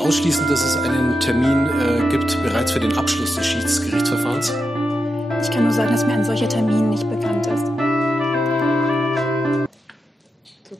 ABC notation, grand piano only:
X:1
M:7/8
L:1/8
Q:1/4=109
K:Bblyd
V:1 name="Grand piano"
D2 C D2 E D | D2 C D2 E D | D2 C D2 E D | D2 C D2 E D |
D2 C D2 E D |]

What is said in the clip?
ausschließen, dass es einen Termin äh, gibt bereits für den Abschluss des Schiedsgerichtsverfahrens? Ich kann nur sagen, dass mir ein solcher Termin nicht bekannt ist. So,